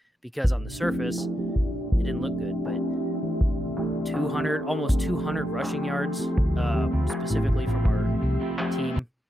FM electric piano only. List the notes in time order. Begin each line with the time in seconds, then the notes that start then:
0.81 F3 A3 C4 E4 G4
1.37 F3 A3 C4 E4 G4
1.92 F3 A3 C4 E4 G4
2.66 F3 A3 C4 E4 G4
3.22 E3 A3 C4 D4 G4
3.77 E3 A3 C4 D4 G4
4.33 E3 A3 C4 D4 G4
4.88 F3 A3 C4 D4 G4
5.62 F3 A3 C4 D4 G4
6.19 F3 A3 C4 E4 G4
6.74 F3 A3 C4 G4 E5
7.29 F3 A3 C4 E4 G4
7.85 F3 A3 C4 G4 E5
8.59 F3 A3 C4 G4 E5